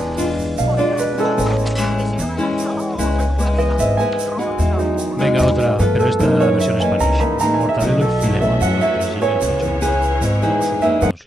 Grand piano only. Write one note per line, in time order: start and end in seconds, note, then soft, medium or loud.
0.00 0.35 G#3 soft
0.00 0.35 D4 soft
0.58 0.77 F5 medium
0.77 0.97 D5 medium
0.99 1.18 B4 medium
1.19 1.56 A4 medium
1.37 1.64 G#3 soft
1.37 1.65 B3 soft
1.37 1.65 C#4 soft
2.99 3.55 B4 medium
3.58 4.55 E3 soft
3.58 4.55 B3 soft
3.58 3.78 D#5 medium
3.80 3.99 E5 medium
3.97 4.10 G#5 medium
4.77 5.75 F#3 soft
4.77 5.75 G#3 soft
4.77 5.75 D#4 soft
5.79 6.17 F3 soft
5.79 6.17 A3 soft
5.79 6.18 B3 medium
5.79 6.00 B4 medium
5.99 6.19 A4 medium
6.19 6.77 E3 soft
6.19 6.77 G#3 soft
6.19 6.77 A#3 soft
6.19 6.77 D#4 soft
6.19 6.40 A#4 medium
6.40 6.59 C#5 medium
6.60 6.80 E5 medium
6.80 7.00 G#5 medium
7.01 7.20 A#5 medium
7.20 7.38 E3 soft
7.20 7.38 G#3 soft
7.20 7.38 A#3 soft
7.20 7.38 D#4 soft
7.20 7.40 B5 medium
7.41 7.53 A#5 medium
7.54 7.67 G#5 medium
7.69 7.81 E5 medium
7.82 8.01 D#5 medium
8.01 8.13 A4 medium
8.40 8.67 E3 soft
8.40 8.67 A3 soft
8.40 8.68 C#4 soft
8.40 8.60 E5 medium
8.62 8.81 F#5 medium
8.81 9.19 E5 medium
9.22 9.78 C#5 medium
9.61 10.18 E3 soft
9.61 10.18 B3 soft
9.82 10.01 B4 medium
10.41 10.60 E3 soft
10.41 10.60 B3 soft
10.41 10.60 D#4 soft
10.82 11.01 E5 medium
11.01 11.11 E3 soft
11.01 11.11 G#3 soft
11.01 11.11 A#3 soft
11.01 11.11 D#5 soft
11.01 11.11 F#5 medium